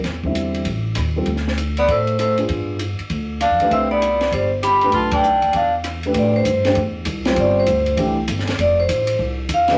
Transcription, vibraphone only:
X:1
M:4/4
L:1/8
Q:"Swing" 1/4=197
K:C
V:1 name="Vibraphone"
z8 | z3 d c2 c z | z6 f2 | e d3 c z b2 |
a g3 f z3 | [K:Am] d c3 z4 | d c3 z4 | d c3 z2 f ^d |]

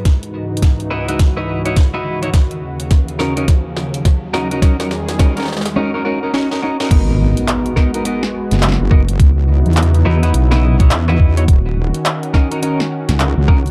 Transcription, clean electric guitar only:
X:1
M:4/4
L:1/16
Q:"Swing 16ths" 1/4=105
K:G#m
V:1 name="Clean electric guitar"
z6 [DEFB] [DEFB] z [DEFB]2 [DEFc] z [DEFB]2 [DEFc] | z6 [CDFA] [CDFA] z6 [CDFA] [CDFA] | [CDFA] [CDFA] z2 [CDFA] [CDFA] z2 [CDFA] [CDFA] [CDFA] [CDFA] [CDFA] [CDFA] [CDFA] [CDFA] | [B,DF]6 [B,DFA] [B,DFA] [B,DFA] z4 z [B,DFA] z |
z6 [DEFB] [DEFB] z [DEFB]2 [DEFc] z [DEFB]2 [DEFc] | z6 [CDFA] [CDFA] [CDFA] z4 z [CDFA] z |]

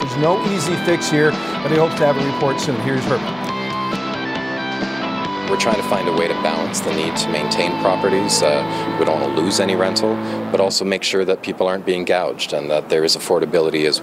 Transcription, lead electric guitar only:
X:1
M:4/4
L:1/16
Q:1/4=132
K:Am
V:1 name="Lead electric guitar"
B4 e2 g2 g3 e3 d2 | e2 B6 z8 | c4 e2 g a3 g4 e2 | B12 z4 |
A16- | A16 |]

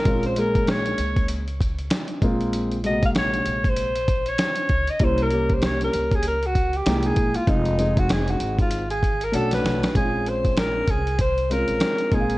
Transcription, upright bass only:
X:1
M:4/4
L:1/16
Q:"Swing 16ths" 1/4=97
K:Gblyd
V:1 name="Upright bass" clef=bass
B,,,6 D,,6 z2 B,,,2- | B,,,6 B,,,6 z2 D,, z | C,,6 D,,6 C,,2 B,,, z | F,,,6 A,,,6 =B,,,2 B,,, z |
B,,,6 C,,4- C,, B,,, z2 B,,,2 |]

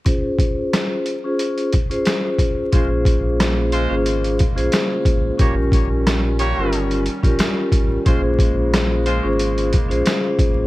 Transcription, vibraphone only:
X:1
M:4/4
L:1/16
Q:"Swing 16ths" 1/4=90
K:Bbdor
V:1 name="Vibraphone"
[DFAc]6 z [DFAc]3 z [DFAc]4- [DFAc] | [DFAc]6 z [DFAc]3 z [DFAc]4- [DFAc] | [DFGB]6 z [DFGB]3 z [DFGB]4- [DFGB] | [DFAc]6 z [DFAc]3 z [DFAc]4- [DFAc] |]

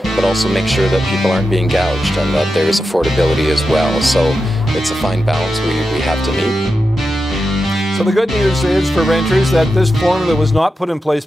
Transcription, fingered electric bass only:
X:1
M:4/4
L:1/8
Q:1/4=91
K:Am
V:1 name="Fingered electric bass" clef=bass
A,,,2 C,, G,, A,,, D,, G,,, G,, | z C,, D,, A,,, C,, A,,, ^D,, A,,, | A,,,2 C,, G,, A,,, D,, G,,, G,, | z C,, D,, A,,, C,, A,,, ^D,, A,,, |]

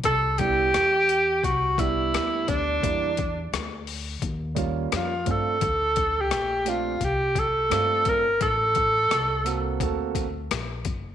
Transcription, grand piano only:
X:1
M:4/4
L:1/8
Q:"Swing 16ths" 1/4=86
K:Dphr
V:1 name="Grand piano"
z [G,=B,D=E] z3 [G,B,DG]3 | [G,B,D=E] z4 [G,B,_DF] z [A,C=DF] | z3 [A,CDF] z2 [A,CDF] z | z3 [B,C^FA] [B,CFA] z3 |]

